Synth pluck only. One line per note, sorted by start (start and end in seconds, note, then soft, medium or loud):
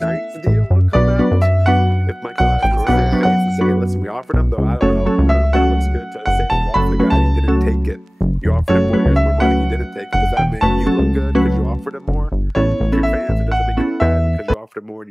0.00 0.37 A3 medium
0.00 0.37 B3 medium
0.00 0.37 C#4 medium
0.00 0.37 E4 medium
0.00 0.37 A4 medium
0.95 1.11 F#3 medium
0.95 1.11 B3 medium
0.95 1.11 D4 medium
0.95 1.11 F#4 medium
0.95 1.11 B4 medium
1.19 1.50 F#3 medium
1.19 1.50 B3 medium
1.19 1.51 D4 medium
1.19 1.51 F#4 medium
1.19 1.51 B4 medium
1.67 2.30 F#3 medium
1.67 2.30 B3 medium
1.67 2.31 D4 medium
1.67 2.31 F#4 medium
1.67 2.31 B4 medium
2.88 3.04 F#3 medium
2.88 3.04 B3 medium
2.88 3.04 D4 medium
2.88 3.04 F#4 medium
2.88 3.04 B4 medium
3.12 3.44 F#3 medium
3.12 3.44 B3 medium
3.12 3.44 D4 medium
3.12 3.44 F#4 medium
3.12 3.44 B4 medium
3.61 4.24 F#3 medium
3.61 4.24 B3 medium
3.61 4.24 D4 medium
3.61 4.24 F#4 medium
3.61 4.24 B4 medium
4.82 4.98 F#3 medium
4.82 4.98 A3 medium
4.82 4.98 C#4 medium
4.82 4.98 F#4 medium
4.82 4.98 A4 medium
5.06 5.38 F#3 medium
5.06 5.38 A3 medium
5.06 5.38 C#4 medium
5.06 5.38 F#4 medium
5.06 5.38 A4 medium
5.54 6.17 F#3 medium
5.54 6.18 A3 medium
5.54 6.18 C#4 medium
5.54 6.18 F#4 medium
5.54 6.18 A4 medium
6.75 6.91 F#3 medium
6.75 6.91 A3 medium
6.75 6.91 C#4 medium
6.75 6.91 F#4 medium
6.75 6.91 A4 medium
6.99 7.31 F#3 medium
6.99 7.31 A3 medium
6.99 7.31 C#4 medium
6.99 7.31 F#4 medium
6.99 7.31 B4 medium
7.48 8.11 F#3 medium
7.48 8.11 A3 medium
7.48 8.11 C#4 medium
7.48 8.11 F#4 medium
7.48 8.11 A4 medium
8.69 8.85 F#3 medium
8.69 8.85 A3 medium
8.69 8.85 C#4 medium
8.69 8.85 F#4 medium
8.69 8.85 A4 medium
8.93 9.25 F#3 medium
8.93 9.25 A3 medium
8.93 9.25 C#4 medium
8.93 9.25 F#4 medium
8.93 9.25 B4 medium
9.41 10.04 F#3 medium
9.41 10.05 A3 medium
9.41 10.05 C#4 medium
9.41 10.05 F#4 medium
9.41 10.05 B4 medium
10.62 10.78 F#3 medium
10.62 10.78 A3 medium
10.62 10.78 C#4 medium
10.62 10.78 F#4 medium
10.62 10.79 B4 medium
10.87 11.18 F#3 medium
10.87 11.18 A3 medium
10.87 11.18 C#4 medium
10.87 11.18 F#4 medium
10.87 11.18 A4 medium
11.35 11.98 F#3 loud
11.35 11.98 A3 medium
11.35 11.98 C#4 medium
11.35 11.98 F#4 medium
11.35 11.98 B4 loud
12.56 12.80 B3 medium
12.56 12.80 C#4 medium
12.56 12.80 E4 medium
12.56 12.80 A4 medium
12.92 13.48 B3 medium
12.92 13.48 C#4 medium
12.92 13.48 E4 medium
12.92 13.48 A4 medium
13.77 14.24 B3 medium
13.77 14.24 C#4 medium
13.77 14.24 E4 medium
13.77 14.25 A4 medium
14.49 14.54 B3 medium
14.49 14.54 C#4 medium
14.49 14.54 E4 medium
14.49 14.54 A4 medium